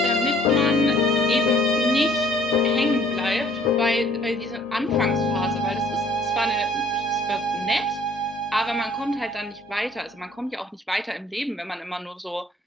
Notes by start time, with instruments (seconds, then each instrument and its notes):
Already playing: grand piano D#2 D#3 G3 F4 G4 C#5, violin F5
0.45 grand piano G#1 G#2 A#3 G#4 C5
0.49 violin D#5
0.95 grand piano A#3 G#4 A#4
1.45 grand piano A#3 G#4 C5
2.52 grand piano A#3 G#4 C5
3.65 grand piano A#3 G#4 C5
4.88 grand piano G#1 A#3 G#4, violin G#5
4.94 grand piano C5